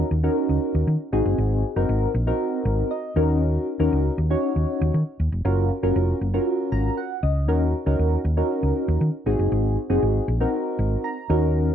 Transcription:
0.11 fingered electric bass D#2
0.23 synth keys C#4 D#4 F#4 A#4
0.49 fingered electric bass C#2
0.75 fingered electric bass D#2
0.87 fingered electric bass D#3
1.12 fingered electric bass G#1, synth keys C4 D#4 F#4 G#4
1.25 fingered electric bass F#1
1.38 fingered electric bass G#1
1.76 fingered electric bass F#1, synth keys C4 D#4 F#4 A#4
1.89 fingered electric bass G#1
2.14 fingered electric bass A#1
2.27 synth keys C4 D#4 F#4 A#4
2.65 fingered electric bass G#1
2.91 synth keys D#5
3.16 fingered electric bass D#2, synth keys C#4 D#4 F#4 A#4
3.79 fingered electric bass D#2, synth keys C#4 D#4 F#4 A#4
3.92 fingered electric bass C#2
4.18 fingered electric bass D#2
4.30 synth keys C#4 D#4 F#4 C#5
4.56 fingered electric bass D#2
4.81 fingered electric bass D#2
4.94 fingered electric bass D#3
5.20 fingered electric bass D#2
5.32 fingered electric bass F1
5.45 fingered electric bass F#1, synth keys C#4 F4 F#4 A#4
5.83 fingered electric bass F#1, synth keys C#4 F4 F#4 A#4
5.96 fingered electric bass F1
6.21 fingered electric bass F#1
6.34 synth keys C#4 F4 F#4 A#4
6.72 fingered electric bass G#1, synth keys A#5
6.97 synth keys F#5
7.23 fingered electric bass C#2, synth keys D#5
7.48 fingered electric bass D#2, synth keys C#4 D#4 F#4 A#4
7.86 fingered electric bass C#2, synth keys C#4 D#4 F#4 A#4
7.99 fingered electric bass D#2
8.25 fingered electric bass D#2
8.37 synth keys C#4 D#4 F#4 A#4
8.63 fingered electric bass C#2
8.88 fingered electric bass D#2
9.01 fingered electric bass D#3
9.26 fingered electric bass G#1, synth keys C4 D#4 F#4 G#4
9.39 fingered electric bass F#1
9.52 fingered electric bass G#1
9.90 fingered electric bass F#1, synth keys C4 D#4 F#4 G#4
10.03 fingered electric bass G#1
10.28 fingered electric bass A#1
10.40 synth keys C4 D#4 F#4 A#4
10.79 fingered electric bass G#1
11.04 synth keys A#5
11.29 fingered electric bass D#2, synth keys C#4 D#4 F#4 A#4

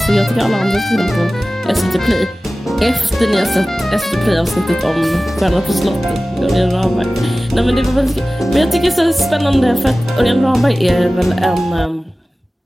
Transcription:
Already playing: muted trumpet E5
0.06 upright bass A#2, steel-string acoustic guitar A#2 G#3 D4 G4, muted trumpet F5
0.28 saxophone section G#3 D4 G4 C5, muted trumpet G#4
0.39 steel-string acoustic guitar A#2 G#3 D4 G4, upright bass C3, muted trumpet C5, snare, hi-hat pedal, ride
0.62 muted trumpet F5
0.73 upright bass G#2, steel-string acoustic guitar A#2 G#3 D4 G4, muted trumpet G5, ride
0.95 grand piano F3 G#3 C4 D4 G4, muted trumpet F5
1.07 upright bass A#2, steel-string acoustic guitar A#2 G#3 D4 G4, snare, hi-hat pedal, ride
1.11 muted trumpet D5
1.29 muted trumpet B4, ride
1.41 upright bass G#2, steel-string acoustic guitar G#2 F#3 C4 F4, muted trumpet C5, ride
1.63 grand piano F#3 A#3 C4 D#4 F4, muted trumpet D#4, ride
1.75 upright bass F#2, steel-string acoustic guitar G#2 F#3 C4 F4, snare, hi-hat pedal, ride
1.79 muted trumpet F#4
1.86 upright bass D#2
1.97 upright bass C2, saxophone section F#3 C4 F4 A#4, muted trumpet C5
2.10 upright bass F2, steel-string acoustic guitar G#2 F#3 C4 F4, ride
2.44 upright bass C#2, steel-string acoustic guitar G#2 F#3 C4 F4, snare, hi-hat pedal, ride
2.65 grand piano F3 A#3 C4 C#4 A#4, snare
2.76 upright bass D#2, steel-string acoustic guitar D#3 C#4 G4 C5, muted trumpet F5, ride
3.00 muted trumpet A#4
3.11 upright bass D2, steel-string acoustic guitar D#3 C#4 G4 C5, muted trumpet C#5, snare, hi-hat pedal, ride
3.32 grand piano F3 A#3 C4 C#4 G4, saxophone section G3 C#4 F4 C5, muted trumpet F5, ride
3.45 upright bass C#2, steel-string acoustic guitar D#3 C#4 G4 C5, muted trumpet G5, ride
3.67 muted trumpet F5
3.78 upright bass C2, steel-string acoustic guitar D#3 C#4 G4, snare, hi-hat pedal, ride
3.82 steel-string acoustic guitar C5, muted trumpet D#5
3.98 muted trumpet C#5, muted upright bass stroke, ride
4.12 upright bass A#1, steel-string acoustic guitar A#2 G#3 D4 G4, grand piano F3 G#3 C4 D4 G4, muted trumpet D5, ride
4.37 muted trumpet F4
4.46 upright bass D2, steel-string acoustic guitar A#2 G#3 D4 G4, snare, hi-hat pedal, ride
4.50 muted trumpet G#4
4.68 saxophone section G#3 D4 G4 C5, muted trumpet C5
4.79 upright bass C2, steel-string acoustic guitar A#2 G#3 D4 G4, ride
4.83 muted trumpet D5
5.00 muted upright bass stroke
5.13 upright bass D2, steel-string acoustic guitar A#2 G#3 D4 G4, hi-hat pedal
5.26 snare
5.37 snare
5.47 upright bass D#2, steel-string acoustic guitar D#3 C#4 G4 C5, saxophone section G3 F4 C5, kick, crash
5.68 grand piano G3 C4 C#4 F4, snare
5.81 upright bass C#2, steel-string acoustic guitar D#3 C#4 G4 C5, snare, hi-hat pedal, ride
5.92 upright bass A#1
6.02 upright bass G1, saxophone section G3 C#4 F4 C5, grand piano F5, ride
6.15 upright bass C2, steel-string acoustic guitar D#3 C#4 G4 C5, ride
6.36 grand piano G3 C4 C#4 F4 C#5, ride
6.47 upright bass A#1, steel-string acoustic guitar D#3 C#4 G4 C5, snare, hi-hat pedal, ride
6.52 grand piano F5
6.70 ride
6.82 upright bass G#1, steel-string acoustic guitar G#2 F#3 C4 F4, grand piano F#3 A#3 C4 F4, ride
7.03 saxophone section F#3 C4 F4 A#4, ride
7.16 upright bass A#1, steel-string acoustic guitar G#2 F#3 C4 F4, snare, hi-hat pedal, ride
7.37 ride
7.49 upright bass F#1, steel-string acoustic guitar G#2 F#3 C4 F4, grand piano F#3 A#3 C4 F4, ride
7.70 saxophone section F#3 C4 F4 G#4
7.82 upright bass G#1, steel-string acoustic guitar G#2 F#3 C4 F4, snare, hi-hat pedal, ride
8.06 snare
8.16 upright bass A#1, steel-string acoustic guitar D#3 C#4 G4 C5, saxophone section G3 F4 C5, ride
8.40 grand piano G3 C4 C#4 F4, snare
8.50 upright bass C#2, steel-string acoustic guitar D#3 C#4 G4 C5, snare, hi-hat pedal, ride
8.72 grand piano F5, ride
8.84 upright bass F2, steel-string acoustic guitar D#3 C#4 G4 C5, ride
9.08 grand piano C#5
9.18 upright bass G2, steel-string acoustic guitar D#3 C#4 G4 C5, grand piano F5, snare, hi-hat pedal, ride
9.40 ride
9.52 upright bass D#2, steel-string acoustic guitar D#3 C#4 G4 C5, grand piano G3 C4 C#4 F4, ride
9.86 upright bass A#2, steel-string acoustic guitar D#3 C#4 G4 C5, snare, hi-hat pedal, ride
10.07 saxophone section G3 C#4 F4 C5, ride
10.20 upright bass G2, steel-string acoustic guitar D#3 C#4 G4 C5, grand piano G3 C4 C#4 F4
10.54 upright bass A#2, steel-string acoustic guitar D#3 C#4 G4 C5, snare, hi-hat pedal, ride
10.76 ride
10.88 upright bass G#2, steel-string acoustic guitar G#2 F#3 C4 F4, grand piano F#3 A#3 C4 F4, saxophone section F#3 C4 F4 A#4, ride
11.10 muted upright bass stroke
11.21 upright bass F#2, steel-string acoustic guitar G#2 F#3 C4 F4, snare, hi-hat pedal, ride
11.43 grand piano G#5, ride
11.56 upright bass F2, steel-string acoustic guitar G#2 F#3 C4 F4, snare, ride
11.78 grand piano F5, kick

